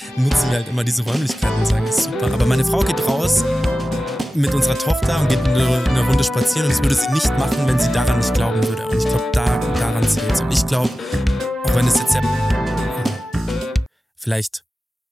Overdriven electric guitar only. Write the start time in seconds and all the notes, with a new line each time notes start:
0.31 G#4 D5 G#5
2.13 C4 G4 B4
2.40 C4 G4 B4
2.81 C4 G4 B4
3.36 C4 G4 C5
3.92 C4 G4 B4
4.62 C4 G4 C5
5.17 C4 G4 B4
5.44 C4 G4 B4
5.73 C4 G4 C5
6.56 D4 A4 B4
6.83 D4 A4 B4
7.24 D4 A4 B4
7.79 D4 A4 D5
8.35 D4 A4 B4
9.06 D4 A4 D5
9.62 D4 A4 B4
9.88 D4 A4 B4
10.17 D4 A4 D5
10.99 C4 G4 B4
11.27 C4 G4 B4
11.68 C4 G4 B4
12.22 C4 G4 C5
12.78 C4 G4 B4
13.48 C4 G4 C5